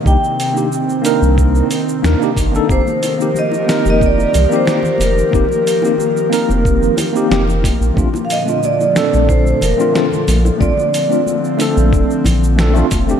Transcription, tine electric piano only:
X:1
M:4/4
L:1/16
Q:1/4=91
K:Fmix
V:1 name="Tine electric piano"
[B,DEG] z2 [B,DEG] z2 [B,DEB]4 z2 [B,DEB] [B,DEG] z [B,DEA] | [B,CEG] z2 [B,CEG] z2 [B,CEB]4 z [B,CEG] [B,CEG] z3 | [B,CEG] z2 [B,CEG] z2 [B,CEB]4 z [B,CEG] [B,CEG] z3 | [A,CDF] z2 [A,CDF] z2 [A,CDA]4 z [A,CDF] [A,CDF] z3 |
[A,CDF] z2 [A,CDF] z2 [A,CDA]4 z2 [A,CDA] [A,CDF] z [A,CDG] |]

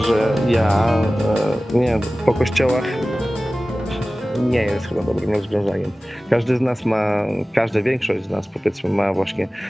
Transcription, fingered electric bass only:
X:1
M:4/4
L:1/8
Q:1/4=181
K:Abmix
V:1 name="Fingered electric bass" clef=bass
z3 G,,2 G,, A,,2 | z3 E,,3 F,,2 | z3 C,,2 C,, B,,,2 | z3 F,,3 E,,2 |
z3 E,,3 A,,,2 | z3 E,,3 F,,2 | z3 F,,3 F,,2 |]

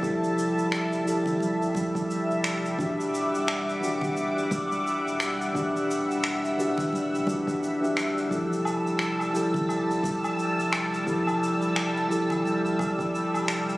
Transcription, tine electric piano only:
X:1
M:4/4
L:1/16
Q:"Swing 16ths" 1/4=87
K:Flyd
V:1 name="Tine electric piano"
[F,EGA]6 [F,EGA]8- [F,EGA]2 | [E,D^FG]6 [E,DFG]8- [E,DFG]2 | [E,D^FG]6 [E,DFG]4 [E,DFG]3 [E,DFG] z2 | [F,EGA]6 [F,EGA]8- [F,EGA]2 |
[F,EGA]6 [F,EGA]8- [F,EGA]2 |]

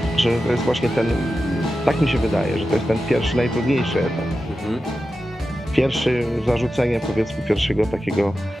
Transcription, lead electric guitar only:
X:1
M:4/4
L:1/16
Q:1/4=112
K:Dlyd
V:1 name="Lead electric guitar"
b6 =g2 g4 e2 e2 | z8 b4 =g g [Da]2 | E2 F2 =G2 F2 D2 A,2 B,2 A,2 | D8 z6 D2 |]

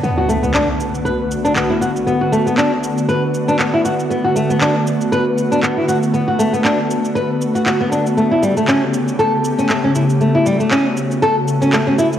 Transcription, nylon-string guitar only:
X:1
M:4/4
L:1/16
Q:"Swing 16ths" 1/4=118
K:Bm
V:1 name="Nylon-string guitar"
B, F A, B, D z3 B z2 D B, E F z | B, F A, B, D z3 B z2 D B, E F z | B, F A, B, D z3 B z2 D B, E F z | B, F A, B, D z3 B z2 F F B, D z |
A, E G, A, C z3 A z2 C A, C E z | A, E G, A, C z3 A z2 C A, C E z |]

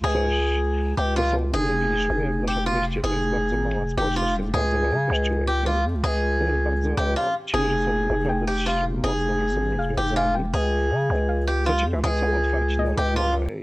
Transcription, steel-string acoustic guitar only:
X:1
M:4/4
L:1/8
Q:1/4=160
K:Fm
V:1 name="Steel-string acoustic guitar"
A4- A G F z | A4- A G F z | A4- A G F z | A4- A G F z |
A4- A G F z | A4- A G F z | A4- A G F z | A4- A G F z |
A4- A G F z |]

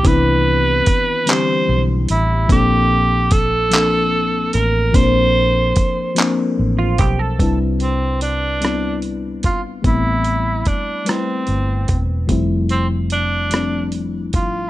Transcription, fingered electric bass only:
X:1
M:6/8
L:1/8
Q:3/8=49
K:C
V:1 name="Fingered electric bass" clef=bass
C,,2 z2 B,,, A,,, | _B,,,4- B,,, A,,, | _B,,,2 z2 A,,, =B,,, | C,,4- C,, _A,,, |
A,,,2 z2 G,,, E,,, | F,,,4- F,,, _A,,, |]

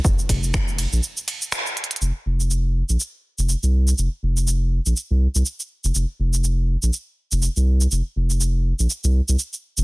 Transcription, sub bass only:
X:1
M:4/4
L:1/16
Q:"Swing 16ths" 1/4=122
K:Cphr
V:1 name="Sub bass" clef=bass
F,,, z F,,,4- F,,, B,,, z8 | F,,, z F,,,4- F,,, B,,, z3 F,,, z C,,3 | F,,, z F,,,4- F,,, B,,, z C,, z C,, z3 F,,, | F,,, z F,,,4- F,,, B,,, z3 F,,, z C,,3 |
F,,, z F,,,4- F,,, B,,, z C,, z C,, z3 F,,, |]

